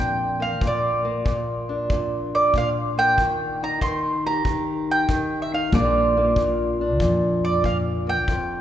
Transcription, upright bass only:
Already playing: F2
0.62 A#1
1.91 F2
3.19 D#2
5.73 A#1
7.00 F2
8.28 F1

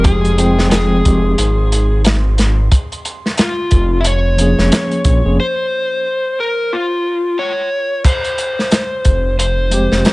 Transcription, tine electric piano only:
Already playing: F3 G#3 C4 G4
0.37 F3 G#3 C4 G5
1.05 F3 G#3 C4 G4
4.37 F3 A#3 C#4
4.41 G#4
5.24 F3 A#3 C#4 G#4
9.69 F3 G#3 C4
9.74 G4

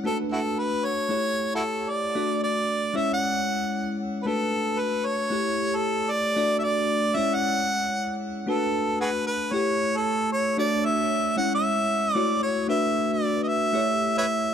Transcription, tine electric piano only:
0.04 A3 D4 F#4 B4
1.09 A3 E4 G4 C#5
2.15 A3 D4 F#4 D5
2.93 G#3 C#4 E4 C#5
4.25 A3 D4 F#4 B4
5.30 A3 E4 G4 C#5
6.36 A3 D4 F#4 D5
7.14 G#3 C#4 E4 C#5
8.46 A3 D4 F#4 B4
9.51 A3 E4 G4 C#5
10.57 A3 D4 F#4 C#5
11.36 G#3 C#4 E4 C#5
12.15 A3 E4 F#4 C#5
12.67 A3 D4 F#4 B4
13.73 A3 E4 G4 C#5

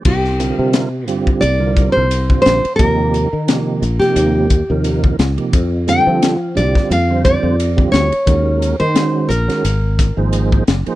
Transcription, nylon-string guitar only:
0.05 G4
1.41 D5
1.92 C5
2.42 C5
2.76 A#4
3.99 G4
5.89 G5
6.42 F5
6.57 D5
6.92 F5
7.25 D5
7.92 C#5
8.80 C5
9.29 A#4

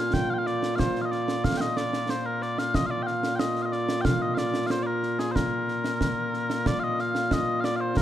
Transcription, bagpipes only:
Already playing: A#2 A#3 F4 F5
0.14 G5
0.30 F5 G5
0.39 F5
0.47 D5
0.75 C5 F5
1.01 D#5 F5
1.12 D5
1.44 F5
1.57 D#5 G5
1.77 D5
2.10 C5
2.26 A#4
2.42 D5
2.59 F5
2.75 D#5
2.86 F5
2.90 D5
3.03 G5
3.07 F5
3.36 D#5 G5
3.62 D#5 F5
3.72 D5
4.01 G5
4.05 F5
4.22 D#5
4.34 D5 F5
4.67 F5
4.71 C5
4.83 A#4 D5
5.19 G#4
5.32 A#4 C5
6.67 D5
6.80 D#5 F5
7.00 F5
7.33 D#5
7.60 F5
7.64 D5
7.76 F5
7.80 C5
7.97 A#4

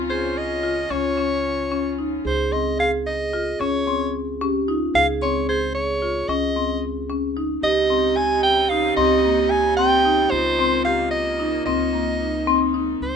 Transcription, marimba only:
0.10 G#4
0.63 F4
0.90 C#4
1.17 C#4
1.72 C#4
1.98 D#4
2.52 C4
2.79 G#4
3.33 F4
3.61 C#4
3.87 C4
4.41 C#4
4.68 D#4
5.22 C4
5.49 G#4
6.02 F4
6.29 C#4
6.56 C4
7.10 C#4
7.37 D#4
7.90 C4
8.17 G4
8.71 D#4
8.97 C4
9.25 A#3
9.79 C4
10.05 D#4
10.59 C4
10.86 G4
11.39 D#4
11.67 C4
11.93 A#3
12.47 C4
12.74 D#4

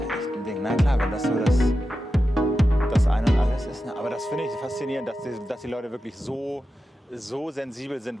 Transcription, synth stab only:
0.70 A#3 C#4 D#4 F#4 A#4
1.24 A#3 C#4 D#4 F#4 A#4
1.46 B3 D#4 F#4 G#4 B4
1.60 B3 D#4 F#4 G#4 B4
2.37 B3 D#4 F#4 G#4 B4
3.27 B3 D#4 F#4 G#4 B4

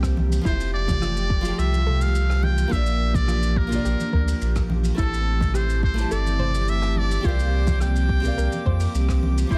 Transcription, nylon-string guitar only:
Already playing: C4 G4 A#4 D5 F5
0.41 F3 F4 G4
0.47 A4 E5
1.41 F3 F4 G4
1.46 A4 G5
2.68 A#3 F4 G4
2.73 C5 D5
3.67 A#3 F4 G4
3.73 C5 D5
4.95 A3 E4 G4
5.00 C5 A5
5.94 A3 E4 G4
5.99 C5 A5
7.21 C4 G4 A#4
7.26 D5 F5
8.20 C4 G4 A#4
8.26 D5 F5
9.47 F3 F4 G4
9.53 A4

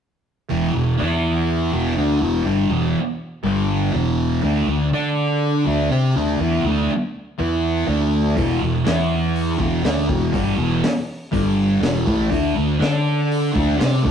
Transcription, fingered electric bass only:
0.51 E1
0.76 E1
1.01 E2
1.73 E1
1.97 D2
2.22 E1
2.46 G1
2.70 E1
3.43 G1
3.94 E1
4.43 D2
4.67 D2
4.92 D3
5.66 D2
5.90 C3
6.16 D2
6.40 E2
6.63 D2
7.39 E2
7.88 D2
8.37 E1
8.62 E1
8.86 E2
9.60 E1
9.84 D2
10.09 E1
10.34 G1
10.58 E1
11.34 G1
11.81 E1
12.07 A1
12.31 D2
12.57 D2
12.81 D3
13.56 D2
13.81 C3
14.05 D2

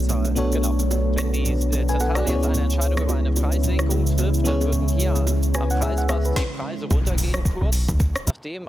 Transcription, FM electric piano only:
Already playing: B3 D4 F#4 A4 C#5
0.35 B3 D4 F#4 A4 C#5
1.89 B4 G#5
2.01 A4 F#5
2.16 F#4 D5
2.26 B3 C#4 E4 G#4 C#5
4.44 B3 C#4 E4 G#4 C#5
5.55 B4 G#5
5.71 F#5
5.82 G#4 E5
5.98 F#5
6.09 G#4 E5
6.25 B4

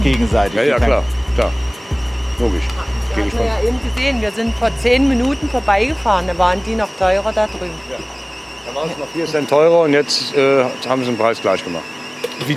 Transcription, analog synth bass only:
Already playing: B1
0.31 B1
0.78 B1
1.27 B1
1.91 B1
2.38 B1
2.87 B1
3.33 B1
3.82 B1
4.47 B1
4.93 B1
5.42 B1
5.89 B1
6.38 B1
7.01 B1
7.48 B1
7.97 B1
8.44 B1
8.93 B1
9.57 B1
10.04 F#1
10.53 F#1

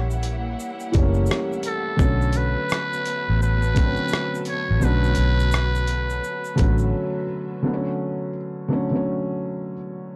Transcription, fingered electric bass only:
Already playing: A#1
0.95 F#1
2.00 B1
3.30 A1
4.71 A1
4.82 B1
5.18 B1
6.60 A1

